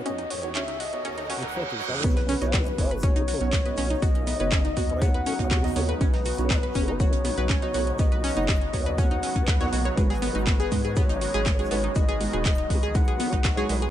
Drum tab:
HH |xxoxxxoxxxox----|xxoxxxoxxxoxxxox|xxoxxxoxxxoxxxox|xxoxxxoxxxoxxxox|
SH |----------------|x-x-x-x-x-x-x-x-|x-x-x-x-x-x-x-x-|x-x-x-x-x-x-x-x-|
CP |----x-----------|----x-------x---|----x-------x---|----x-------x---|
SD |----------------|-o--o-------o---|----o-------oo--|-o--o-------o---|
BD |----------------|o---o-o-o---o---|o---o-o-o--oo---|o---o-o-o---o---|

HH |xxoxxxoxxxoxxxox|xxoxxxoxxxoxxxox|xxoxxxoxxxoxxxox|
SH |x-x-x-x-x-x-x-x-|x-x-x-x-x-x-x-x-|x-x-x-x-x-x-x-x-|
CP |----x-------x---|----x-------x---|----x-------x---|
SD |----o-------oo--|-o--o-------o---|----o-------oo--|
BD |o---o-o-o--oo---|o---o-o-o---o---|o---o-o-o--oo---|